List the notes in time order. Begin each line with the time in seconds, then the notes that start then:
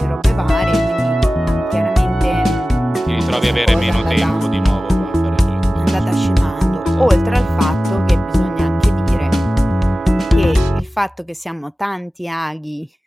Already playing: B3 E4 F#4 G#4
0.00 C#2, closed hi-hat
0.24 B1 C#4 E4 F#4 A4, kick, closed hi-hat, shaker
0.48 D#4 E5, kick, closed hi-hat
0.62 A1
0.73 E4, snare, closed hi-hat
0.98 B2, snare, closed hi-hat, shaker
1.22 F#4 D#5, kick, closed hi-hat, shaker
1.36 E2
1.47 E4, kick, closed hi-hat
1.71 G#2 E5, closed hi-hat
1.96 B1 F#4 F#5, kick, closed hi-hat, shaker
2.21 D#4, kick, closed hi-hat, shaker
2.33 A1
2.45 E4, snare, closed hi-hat
2.70 B2, kick, closed hi-hat
2.95 F#4, snare, shaker
3.06 E2
3.19 E4, snare
3.31 snare
3.43 C#2, snare, shaker
3.67 F#2 C#4 E4 G#4 A4, kick, crash, shaker
3.92 kick, closed hi-hat
4.04 E2
4.17 C#4, snare, closed hi-hat
4.29 A2
4.41 C#4, closed hi-hat, shaker
4.53 F#2
4.66 kick, snare, closed hi-hat
4.90 F#3 D#4, kick, closed hi-hat, shaker
5.14 E2 E4, closed hi-hat
5.39 F#2 E4, kick, closed hi-hat, shaker
5.63 kick, closed hi-hat
5.75 E2
5.87 C#4, snare, closed hi-hat
5.99 A2
6.12 C#4, closed hi-hat, shaker
6.24 F#2
6.37 kick, closed hi-hat
6.61 F#3 D#4, kick, closed hi-hat, shaker
6.86 E2 E4, snare, closed hi-hat
7.10 F#2 C#4 E4 G#4 B4, kick, closed hi-hat, shaker
7.35 kick, snare, closed hi-hat
7.49 E2
7.60 C#4, snare, closed hi-hat
7.73 A2
7.85 C#4, snare, closed hi-hat, shaker
7.97 F#2
8.09 kick, closed hi-hat
8.34 F#3 D#4, kick, closed hi-hat, shaker
8.59 E2 E4, closed hi-hat
8.83 F#2 E4, kick, closed hi-hat, shaker
9.08 kick, closed hi-hat
9.21 E2
9.32 C#4, snare, closed hi-hat
9.45 A2
9.57 C#4, kick, closed hi-hat, shaker
9.70 F#2
9.82 kick, shaker
10.06 F#3 D#4 E5, kick, shaker
10.19 snare
10.31 E2 E4 A5, kick
10.43 floor tom
10.55 F#1 C#4 E4 F#4 G#4 A4, kick, crash, shaker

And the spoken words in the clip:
e robe varie, quindi chiaramente mh, Ti ritrovi a avere è meno andata, tempo di nuovo a fare quelle è cose, andata insomma. scemando. Esatto, Oltre al fatto che bisogna anche dire che il fatto che siamo tanti aghi